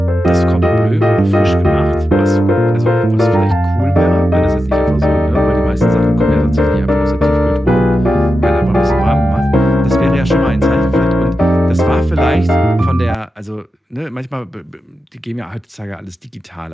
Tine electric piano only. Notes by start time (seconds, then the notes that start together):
Already playing: F2
0.25 F2
0.72 A2
1.18 G2
1.47 F2
1.65 D2
1.94 D#2
2.11 G2
2.58 A#2
3.03 A2
3.33 G2
3.50 F2
3.78 F#2
3.95 F2
4.42 C2
4.87 D2
5.17 D#2
5.34 C2
5.64 B1
5.81 A#1
6.27 D2
6.74 C2
7.20 D2
7.50 C2
7.67 B1
8.14 D2
8.61 B1
8.90 C2
9.06 D2
9.37 C#2
9.53 C2
10.00 A#1
10.47 C#2
10.77 C2
10.94 A#1
11.40 F2
11.87 D#2
12.34 F2
12.63 A2
12.80 F2
13.10 F#2